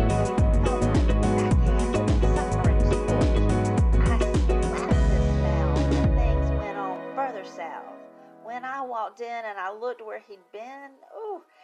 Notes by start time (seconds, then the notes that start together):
Already playing: F#3 G#3 B3 F#4
0.09 G#1 G#3 F#4 G#4 B4 D#5, open hi-hat, low conga, shaker
0.25 closed hi-hat, cabasa, shaker
0.37 G#1 F#3 G#3 B3 D#4, kick, closed hi-hat, cabasa, shaker
0.53 F#1, closed hi-hat, high conga, cabasa
0.65 F#4 G#4 B4 D#5, open hi-hat, shaker
0.81 G#1 F#3 G#3 B3 D#4, closed hi-hat, cabasa, shaker
0.94 muted clean electric guitar stroke, kick, snare, closed hi-hat, cabasa
1.09 G#2 F#4 G#4 B4 D#5, closed hi-hat, cabasa
1.22 F#3 G#3 B3 F#4, open hi-hat, low conga, shaker
1.38 muted clean electric guitar stroke, closed hi-hat, cabasa, shaker
1.51 B1, kick, closed hi-hat, cabasa, shaker
1.66 F#3 G#3 B3 F#4, closed hi-hat, low conga, cabasa
1.79 open hi-hat, high conga, shaker
1.94 G#2 F#4 G#4 B4 D#5, closed hi-hat, cabasa, shaker
2.08 kick, snare, closed hi-hat, cabasa, shaker
2.22 G#1 F#3 G#3 B3 F#4 G#4 B4 D#5, closed hi-hat, cabasa
2.36 open hi-hat, low conga, shaker
2.51 G#1, muted clean electric guitar stroke, closed hi-hat, cabasa, shaker
2.64 G#1 F#3 G#3 B3 D#4, kick, closed hi-hat, cabasa, shaker
2.80 F#1, closed hi-hat, high conga, cabasa
2.92 F#4 G#4 B4 D#5, open hi-hat, shaker
3.08 G#1 F#3 G#3 B3 D#4, closed hi-hat, cabasa, shaker
3.20 muted clean electric guitar stroke, kick, snare, closed hi-hat, cabasa, shaker
3.36 G#2 F#4 G#4 B4 D#5, closed hi-hat, cabasa
3.49 F#3 G#3 B3 F#4, open hi-hat, low conga, shaker
3.64 muted clean electric guitar stroke, closed hi-hat, cabasa, shaker
3.78 kick, closed hi-hat, cabasa, shaker
3.92 G#1 F#3 G#3 B3 F#4, closed hi-hat, low conga, cabasa
4.06 kick, open hi-hat, high conga, shaker
4.21 F#4 G#4 B4 D#5, closed hi-hat, cabasa, shaker
4.34 kick, snare, closed hi-hat, cabasa, shaker
4.49 F#3 G#3 B3 F#4 G#4 B4 D#5, closed hi-hat, cabasa
4.62 open hi-hat, low conga, shaker
4.78 muted clean electric guitar stroke, closed hi-hat, cabasa, shaker
4.89 C#2 E3 G#3 B3 C#4 E4 B4 D#5, kick, crash
4.93 D#5
5.76 snare
5.91 snare
6.04 kick